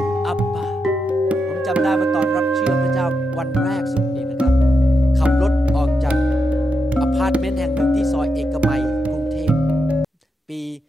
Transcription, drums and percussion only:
0.39 kendang slap soft
0.39 kendang low medium
0.63 kendang slap soft
1.09 kendang slap soft
1.31 kendang slap soft
1.31 kendang high medium
1.76 kendang slap soft
1.76 kendang high medium
2.22 kendang slap soft
2.22 kendang high medium
2.66 kendang low medium
2.89 kendang slap soft
3.11 kendang slap soft
3.33 kendang slap soft
3.55 kendang slap soft
3.55 kendang low medium
3.97 kendang slap soft
3.97 kendang low medium
4.18 kendang slap soft
4.40 kendang high soft
4.62 kendang slap soft
5.25 kendang slap soft
5.25 kendang high medium
5.68 kendang slap soft
5.68 kendang high soft
5.68 kendang low soft
6.10 kendang low medium
6.32 kendang slap soft
6.52 kendang slap soft
6.72 kendang slap soft
6.92 kendang slap soft
6.92 kendang low medium
7.34 kendang high medium
7.57 kendang slap soft
7.77 kendang high soft
7.98 kendang slap soft
8.63 kendang slap soft
8.63 kendang high medium
8.63 kendang low medium
9.05 kendang slap soft
9.05 kendang low medium
9.48 kendang low medium
9.70 kendang slap soft
9.90 kendang slap soft

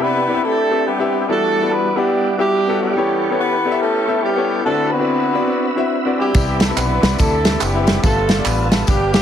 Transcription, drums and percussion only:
6.34 kick loud
6.34 ride medium
6.34 tambourine medium
6.60 snare loud
6.60 ride medium
6.60 tambourine medium
6.77 clap loud
6.77 ride medium
6.77 tambourine loud
7.03 snare loud
7.03 ride medium
7.03 tambourine medium
7.19 kick loud
7.19 ride medium
7.19 tambourine medium
7.45 snare loud
7.45 ride medium
7.45 tambourine medium
7.61 clap loud
7.61 ride medium
7.61 tambourine loud
7.87 snare loud
7.87 ride medium
7.87 tambourine medium
8.03 kick loud
8.03 ride medium
8.03 tambourine medium
8.29 snare loud
8.29 ride medium
8.29 tambourine medium
8.45 clap loud
8.45 ride medium
8.45 tambourine loud
8.72 snare loud
8.72 ride medium
8.72 tambourine medium
8.87 kick loud
8.87 ride medium
8.87 tambourine medium
9.14 snare loud
9.14 ride medium
9.14 tambourine medium

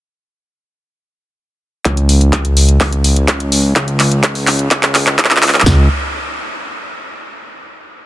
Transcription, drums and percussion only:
1.85 kick loud
1.85 clap soft
1.85 closed hi-hat medium
1.97 closed hi-hat soft
2.09 open hi-hat loud
2.21 closed hi-hat soft
2.33 kick loud
2.33 clap medium
2.33 closed hi-hat medium
2.45 closed hi-hat soft
2.57 open hi-hat loud
2.69 closed hi-hat soft
2.81 kick loud
2.81 clap medium
2.81 open hi-hat medium
2.92 closed hi-hat soft
3.04 open hi-hat loud
3.16 closed hi-hat soft
3.28 kick loud
3.28 clap medium
3.28 closed hi-hat loud
3.40 closed hi-hat soft
3.52 open hi-hat loud
3.76 kick loud
3.76 clap medium
3.76 closed hi-hat medium
3.88 closed hi-hat soft
4.00 clap medium
4.00 open hi-hat loud
4.12 closed hi-hat soft
4.23 kick loud
4.23 clap medium
4.23 closed hi-hat loud
4.35 open hi-hat medium
4.47 clap medium
4.47 open hi-hat loud
4.59 closed hi-hat soft
4.71 kick loud
4.71 clap medium
4.71 closed hi-hat medium
4.83 clap medium
4.83 closed hi-hat soft
4.95 clap loud
4.95 open hi-hat loud
5.07 clap medium
5.07 closed hi-hat soft
5.19 kick loud
5.19 clap loud
5.19 closed hi-hat loud
5.25 clap medium
5.31 clap loud
5.31 closed hi-hat soft
5.37 clap loud
5.42 clap loud
5.42 open hi-hat loud
5.48 clap loud
5.54 clap loud
5.60 clap loud
5.66 snare loud
5.66 floor tom loud

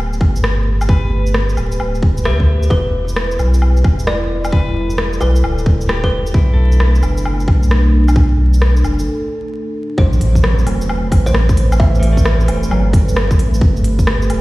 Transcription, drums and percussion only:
0.13 shaker soft
0.21 kick loud
0.21 low woodblock soft
0.36 shaker medium
0.44 cross-stick loud
0.81 low woodblock medium
0.81 shaker medium
0.89 kick loud
1.27 shaker medium
1.34 cross-stick loud
1.49 shaker soft
1.57 low woodblock soft
1.57 shaker soft
1.72 shaker medium
1.80 low woodblock soft
1.95 shaker soft
2.02 kick loud
2.17 shaker medium
2.25 cross-stick loud
2.40 kick medium
2.63 shaker soft
2.71 kick loud
3.08 shaker soft
3.16 cross-stick loud
3.31 shaker soft
3.39 low woodblock soft
3.39 shaker soft
3.54 shaker medium
3.62 low woodblock soft
3.77 shaker soft
3.84 kick loud
3.84 low woodblock soft
3.99 shaker medium
4.07 cross-stick loud
4.45 low woodblock medium
4.45 shaker medium
4.52 kick loud
4.90 shaker medium
4.98 cross-stick medium
5.13 shaker soft
5.21 low woodblock soft
5.21 shaker soft
5.36 shaker medium
5.44 low woodblock medium
5.58 shaker soft
5.66 kick loud
5.81 shaker medium
5.89 cross-stick loud
6.04 kick medium
6.27 shaker soft
6.34 kick loud
6.72 shaker medium
6.80 cross-stick medium
6.95 shaker soft
7.03 low woodblock soft
7.03 shaker soft
7.17 shaker medium
7.25 low woodblock medium
7.40 shaker soft
7.48 kick loud
7.48 low woodblock soft
7.63 shaker medium
7.71 cross-stick medium
8.08 low woodblock medium
8.08 shaker medium
8.16 kick loud
8.54 shaker medium
8.62 cross-stick loud
8.77 shaker soft
8.84 low woodblock soft
8.84 shaker soft
8.99 shaker medium
9.98 kick loud
10.13 shaker soft
10.21 open hi-hat medium
10.35 kick medium
10.35 shaker medium
10.44 cross-stick loud
10.59 shaker soft
10.67 open hi-hat medium
10.67 low woodblock soft
10.81 shaker medium
10.89 low woodblock medium
11.12 kick loud
11.12 open hi-hat medium
11.12 low woodblock soft
11.27 shaker medium
11.34 cross-stick loud
11.49 kick loud
11.49 shaker soft
11.57 open hi-hat medium
11.72 low woodblock medium
11.72 shaker medium
11.80 kick loud
11.95 shaker soft
12.03 open hi-hat medium
12.17 kick medium
12.17 shaker medium
12.25 cross-stick loud
12.40 shaker soft
12.48 open hi-hat medium
12.48 low woodblock soft
12.63 shaker medium
12.71 low woodblock medium
12.93 kick loud
12.93 open hi-hat medium
13.09 shaker medium
13.16 cross-stick loud
13.31 kick loud
13.31 shaker soft
13.39 open hi-hat medium
13.54 shaker medium
13.61 kick loud
13.77 shaker soft
13.84 open hi-hat medium
13.99 kick medium
13.99 shaker medium
14.07 cross-stick loud
14.22 shaker soft
14.30 open hi-hat medium
14.30 low woodblock soft

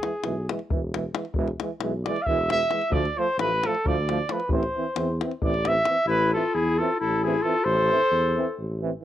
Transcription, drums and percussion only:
0.03 davul high medium
0.24 davul high medium
0.50 davul high medium
0.59 davul high soft
0.70 davul low loud
0.94 davul high medium
1.15 davul high medium
1.25 davul high soft
1.34 davul low medium
1.48 davul high soft
1.60 davul high medium
1.81 davul high medium
2.06 davul high medium
2.17 davul high soft
2.27 davul low medium
2.50 davul high medium
2.71 davul high medium
2.81 davul high soft
2.92 davul low loud
3.05 davul high soft
3.39 davul high medium
3.63 davul high medium
3.75 davul high soft
3.86 davul low loud
4.09 davul high medium
4.29 davul high medium
4.40 davul high soft
4.49 davul low loud
4.63 davul high soft
4.96 davul high medium
5.21 davul high medium
5.31 davul high soft
5.42 davul low medium
5.54 davul high soft
5.65 davul high medium
5.85 davul high medium

